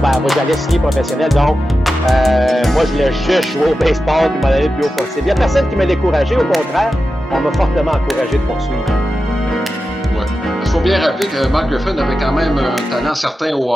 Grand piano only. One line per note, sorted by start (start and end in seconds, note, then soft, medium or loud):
0.00 0.66 D#3 medium
0.00 0.66 F3 medium
0.00 0.66 A#3 medium
2.63 3.04 F#3 medium
2.63 3.04 B3 medium
2.63 3.05 D#4 medium
2.63 3.05 E4 medium
2.67 3.06 G#4 medium
3.25 3.90 F#3 medium
3.25 3.90 B3 medium
3.25 3.91 D#4 medium
3.25 3.92 E4 medium
3.29 3.92 F#4 medium
4.19 5.27 F#3 medium
4.19 5.28 B3 medium
4.19 5.29 D#4 medium
4.19 5.29 E4 medium
4.23 5.30 F#4 medium
5.36 6.14 F3 medium
5.36 6.15 C4 medium
5.36 6.15 C#4 medium
5.36 6.16 D#4 medium
5.40 5.46 F#4 medium
5.46 6.20 G#4 medium
6.36 7.01 F3 medium
6.36 7.02 C4 medium
6.36 7.02 C#4 medium
6.36 7.03 D#4 medium
6.40 7.03 A#4 medium
7.30 8.39 F3 medium
7.30 8.40 C4 medium
7.30 8.40 C#4 medium
7.30 8.41 D#4 medium
7.34 8.11 A#4 medium
8.10 8.47 G#4 medium
8.10 8.47 C#5 medium
8.49 8.71 C5 medium
8.49 8.70 F5 medium
8.71 8.88 G#4 medium
8.71 9.08 C#5 medium
8.86 9.27 F#3 medium
8.86 9.27 A#3 medium
8.86 9.28 C4 medium
8.86 9.28 D#4 medium
8.90 9.29 G#4 medium
9.47 10.13 F#3 medium
9.47 10.13 A#3 medium
9.47 9.53 B3 medium
9.47 10.15 D#4 medium
9.52 10.15 A#4 medium
9.56 10.17 C4 medium
10.42 11.51 F#3 medium
10.42 11.51 A#3 medium
10.42 11.52 C4 medium
10.42 11.52 D#4 medium
10.46 11.53 G#4 medium
11.98 12.39 F#3 medium
11.98 12.39 A#3 medium
11.98 12.40 C#4 medium
11.98 12.40 F4 medium
12.02 12.41 G#4 medium
12.59 13.11 F#3 medium
12.59 13.11 A#3 medium
12.59 13.11 C#4 medium
12.59 13.11 F4 medium
12.63 12.65 G4 medium
12.70 13.11 G#4 medium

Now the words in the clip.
Ben, j'allais signer professionnel, donc euh, moi, je voulais juste jouer au baseball puis m'en aller le plus haut possible. Il n'y a personne qui m'a découragé. Au contraire, on m'a fortement encouragé de poursuivre. Oui. Parce qu'il faut bien rappeler que Mark Griffin avait quand même un talent certain au